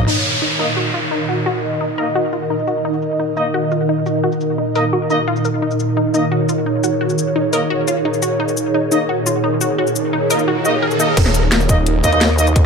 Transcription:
0.07 A#2 D#3 D#4 A#4, crash, downlifter
0.16 A#4
0.42 D#4
0.59 A#3 D#4 D#5
0.77 F#4
0.94 F4
1.02 D#5
1.11 D#4
1.29 F#4
1.46 F#4
1.63 cabasa
1.81 D#4
1.98 A#3 D#4 A#4 D#5, open hi-hat, cabasa
2.15 F#4
2.33 F4, cabasa
2.50 D#4
2.59 cabasa
2.67 F#4, cabasa
2.85 D#4
2.93 cabasa
3.02 cabasa
3.19 D#4
3.37 A#3 D#4 D#5, cabasa
3.54 F#4
3.71 F4, cabasa
3.89 D#4
4.06 F#4, cabasa
4.24 F#4
4.32 cabasa
4.41 cabasa
4.58 D#4
4.75 A#3 D#4 A#4 D#5, open hi-hat, cabasa
4.93 F#4
5.10 A#3 D#4 D#5, cabasa
5.28 F4
5.36 cabasa
5.45 A#4, cabasa
5.62 D#4 G#4
5.71 cabasa
5.80 cabasa
5.97 D#4
6.14 A#3 D#4 D#5, cabasa
6.22 C#5
6.32 F#4
6.49 F4, cabasa
6.66 D#4
6.84 F#4, cabasa
7.01 F#4
7.10 cabasa
7.18 cabasa
7.36 D#4
7.53 A#3 D#4 A#4 D#5, open hi-hat, cabasa
7.70 F#4
7.88 F4, cabasa
8.05 D#4
8.14 cabasa
8.22 F#4, cabasa
8.40 D#4, riser
8.48 cabasa
8.57 cabasa
8.74 D#4
8.92 A#3 D#4 D#5, cabasa
9.09 F#4
9.26 F4, cabasa
9.44 D#4
9.61 F#4, cabasa
9.78 F#4
9.87 cabasa
9.96 cabasa
10.13 D#4
10.30 A#3 D#4 A#4 D#5, open hi-hat, cabasa
10.39 cabasa
10.48 F#4
10.65 A#3 D#4 F#4 D#5, cabasa
10.82 A#4
10.91 cabasa
11.00 A#3 D#4 D#5, cabasa
11.17 D#1 A#2 D#3 D#4 A#4, kick, closed hi-hat, crash
11.26 cross-stick, snare
11.34 closed hi-hat, cabasa
11.43 cross-stick
11.52 snare, closed hi-hat, cabasa
11.60 cross-stick, cabasa
11.69 A#3 D#4 D#5, kick, closed hi-hat, cabasa
11.76 D#5
11.86 closed hi-hat
12.04 D#2 A#3 D#4 D#5, kick, closed hi-hat, cabasa
12.12 A#3 D#4 D#5, closed hi-hat
12.21 snare, closed hi-hat
12.38 A#3 D#4 D#5, closed hi-hat, cabasa
12.47 closed hi-hat, cabasa
12.56 kick, closed hi-hat

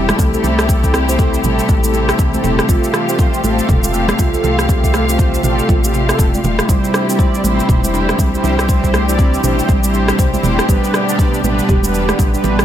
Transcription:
Already playing: E1 C3 G3 A3 C4 E4 G4 A4
0.09 cross-stick, high conga, shaker
0.19 C2 A3, kick, low conga, shaker
0.34 A3 C4 E4 G4 A4, shaker
0.44 C2 C4, low conga, shaker
0.59 cross-stick, shaker
0.69 E3 A3 C4 E4 G4 A4, kick, shaker
0.84 kick, shaker
0.94 C4, cross-stick, shaker
1.09 A3 C4 E4 G4 C5, shaker
1.19 A4, kick, shaker
1.34 shaker
1.44 A1 G3 A3 C4 E4 G4 A4, mid tom, low conga, shaker
1.59 shaker
1.69 A1 A3, kick, high conga, shaker
1.83 A3 C4 E4 G4 A4, shaker
1.94 C4, shaker
2.09 cross-stick, shaker
2.19 C2 E3, kick, shaker
2.34 A3 C4 E4 G4 A4, high conga, shaker
2.44 E1 C4, mid tom, low conga, shaker
2.59 cross-stick, shaker
2.69 A1 G3 A3 C4 F4 G4 A4 F5, kick, shaker
2.84 shaker
2.94 E3, cross-stick, shaker
3.09 A3 C4 F4 G4 C5, shaker
3.19 F3, kick, shaker
3.34 shaker
3.44 A1 A3 C4 F4 G4 A4, high conga, shaker
3.59 shaker
3.69 E1 C3, kick, mid tom, shaker
3.83 A3 C4 F4 G4 A4, high conga, shaker
3.94 A3, shaker
4.08 cross-stick, high conga, shaker
4.19 C2 F4, kick, low conga, shaker
4.33 A3 C4 F4 G4 A4, shaker
4.44 C2 E3, low conga, shaker
4.59 cross-stick, shaker
4.69 F3 A3 C4 F4 G4 A4, kick, shaker
4.84 kick, shaker
4.94 A3, cross-stick, shaker
5.09 A3 C4 F4 G4 C5, shaker
5.19 C3, kick, shaker
5.34 shaker
5.43 A1 A3 C4 F4 G4 A4, mid tom, low conga, shaker
5.59 shaker
5.69 A1 F4, kick, high conga, shaker
5.84 A3 C4 F4 G4 A4, shaker
5.94 C3 A3 C4 F4 G4 C5, shaker
6.09 A3 C4 F4 G4 A4, cross-stick, shaker
6.19 E1 C3, kick, shaker
6.34 A3 C4 F4 G4 D5, high conga, shaker
6.44 E1 A3, mid tom, low conga, shaker
6.59 A3, cross-stick, shaker
6.69 A1 C3 E3 G3 C4 E4 G4 C5, kick, shaker
6.84 shaker
6.94 D4, cross-stick, shaker
7.09 G3 C4 E4 G4 D5, shaker
7.19 C5, kick, shaker
7.34 shaker
7.44 A1 G3 A3 C4 E4 G4 C5, high conga, shaker
7.59 shaker
7.69 E1 C4, kick, mid tom, shaker
7.83 G3 C4 E4 G4 C5, high conga, shaker
7.94 D4, shaker
8.09 cross-stick, high conga, shaker
8.19 C2 G3, kick, low conga, shaker
8.34 G3 C4 E4 G4 C5, shaker
8.44 C2 D4, low conga, shaker
8.59 cross-stick, shaker
8.69 G3 C4 D4 E4 G4 C5, kick, shaker
8.84 kick, shaker
8.94 A3, cross-stick, shaker
9.08 G3 C4 E4 G4 D5, shaker
9.19 C4, kick, shaker
9.34 shaker
9.44 A1 G3 C4 D4 E4 G4 C5, mid tom, low conga, shaker
9.59 shaker
9.68 A1 G3, kick, high conga, shaker
9.84 G3 C4 E4 G4 C5, shaker
9.94 D4, shaker
10.08 cross-stick, shaker
10.19 C2 C5, kick, shaker
10.33 G3 C4 E4 G4 C5, high conga, shaker
10.43 E1 A3, mid tom, low conga, shaker
10.59 cross-stick, shaker
10.68 A1 B2 D3 G3 B3 D4 G4 B4, kick, shaker
10.84 shaker
10.94 B3, cross-stick, shaker
11.08 G3 B3 D4 G4 D5, shaker
11.19 B2, kick, shaker
11.34 shaker
11.44 A1 G3 B3 D4 G4 B4, high conga, shaker
11.59 shaker
11.69 E1 G4, kick, mid tom, shaker
11.83 G3 B3 D4 G4 B4, high conga, shaker
11.94 E3, shaker
12.09 cross-stick, high conga, shaker
12.19 A1 G3, kick, low conga, shaker
12.34 G3 B3 D4 G4 B4, shaker
12.44 A1 B3, low conga, shaker
12.59 cross-stick, shaker

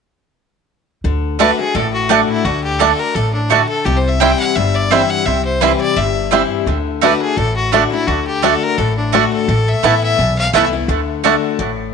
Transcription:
1.04 D2 D3
1.39 D3 A3 D4 F#4 B4 D5 A5
1.59 D4 F#4 G#4
1.75 A1 A2 A4
1.94 F#4
2.09 D3 A3 D4 F#4 D5 A5
2.29 E4
2.45 D2 D3 F#4
2.64 G4
2.79 D3 A3 D4 F#4 A4 D5 A5
2.99 A#4
3.15 A1 A2 A4
3.34 D4
3.50 D3 A3 D4 F#4 D5 A5
3.69 A4
3.85 C2 C3 G4
3.97 C5
4.08 E5
4.20 E3 G3 C4 E4 C5 G5
4.40 F#5
4.56 G1 G2 E5
4.74 D5
4.91 E3 G3 C4 E4 C5 E5 G5
5.10 F#5
5.25 C2 C3 E5
5.45 C5
5.61 E3 G3 C4 E4 B4 C5 G5
5.81 D5
5.96 G1 G2 E5
6.31 E3 G3 C4 E4 C5 G5
6.66 D2 D3
7.01 D3 A3 D4 F#4 B4 D5 A5
7.22 G#4
7.37 A1 A2 A4
7.56 F#4
7.72 D3 A3 D4 F#4 D5 A5
7.91 D4 E4 F#4
8.07 D2 D3 F#4
8.27 G4
8.42 D3 A3 D4 F#4 A4 D5 A5
8.63 A#4
8.78 A1 A2 A4
8.97 D4
9.12 D3 A3 D4 F#4 D5 A5
9.33 A4
9.48 A1 A2
9.68 E5
9.83 A1 E3 A3 B3 E4 B4 A5
10.03 E5
10.18 B1 E2
10.38 F5
10.53 C2 E3 A3 B3 E4 B4 E5 A5
10.73 B3 E4
10.88 D2 D3
11.24 D3 A3 D4 F#4 D5 A5
11.59 A1 A2

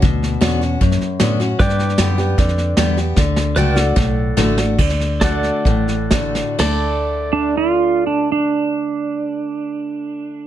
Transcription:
Already playing: B4 D5 F#5
0.02 D2 B2, kick, snare
0.23 snare
0.41 E2 D3 B3 C#4 F#4, snare, hi-hat pedal
0.61 C#4 F#4, snare
0.81 F#2, kick, snare
0.91 snare
1.01 muted fingered electric bass stroke, snare
1.20 A2 D3 B3 C#4 F#4, snare, hi-hat pedal
1.40 C#4 F#4, snare
1.59 G2 B4 D5 G5, kick, snare
1.69 snare
1.79 snare
1.89 snare
1.98 F#2 D3 G3 B3 G4, snare, hi-hat pedal
2.18 B3 G4, snare
2.38 F2 D3, kick, snare
2.48 snare
2.58 snare
2.77 E2 D3 G3 B3 G4, snare, hi-hat pedal
2.97 B3 G4, snare
3.16 D2 D3, kick, snare
3.36 snare
3.56 C#2 D3 A3 D4 F#4 B4 D5 G5, hi-hat pedal
3.71 A#4
3.76 D4 F#4 F#5, snare
3.82 A4
3.96 B1 A2, kick, snare
4.37 A1 D3 A3 D4 F#4, snare, hi-hat pedal
4.58 D4 F#4, snare
4.78 D2 D3, kick, snare, crash
4.89 snare
5.00 snare
5.21 D3 A3 D4 F#4 A4 D5 F#5, kick, snare, hi-hat pedal
5.43 snare
5.65 A1 A2, kick, snare
5.88 snare
6.11 D3 A3 D4 F#4, kick, snare, hi-hat pedal
6.35 snare
6.59 D2 D3 A3 D4 A4 D5, snare, crash
6.63 A5
7.33 D4
7.57 F4
8.07 D4
8.32 D4

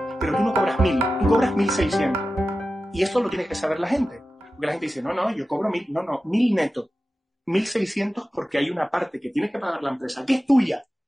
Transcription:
Already playing: C3 C4 F#4 C5
0.11 calabash click
0.21 calabash thump, calabash click
0.33 C4, calabash click
0.56 G4, calabash click
0.79 C3 C4, calabash thump
1.01 F#4, calabash click
1.23 G2, calabash thump
1.35 calabash click
1.57 calabash click
1.69 C5, calabash click
1.80 calabash thump
1.92 G3 G4
2.15 calabash click
2.37 G3, calabash thump
2.49 calabash click
2.60 G5
2.84 calabash click
2.94 calabash thump
3.05 G3, calabash click
3.28 D5, calabash click
3.50 G2 G4, calabash thump
3.74 C5, calabash click
3.96 C3, calabash thump
4.07 calabash click
4.30 calabash click
4.41 F#4, calabash click
4.52 calabash thump, calabash click
4.63 C4
4.74 calabash click
4.86 calabash click
5.08 C4, calabash thump, calabash click
5.20 calabash click
5.31 C5
5.43 calabash click
5.65 calabash thump, calabash click
5.76 C4
5.98 G4, calabash click
6.11 calabash click
6.21 C3 C4, calabash thump
6.33 calabash thump
6.44 F#4, calabash click
6.56 calabash click

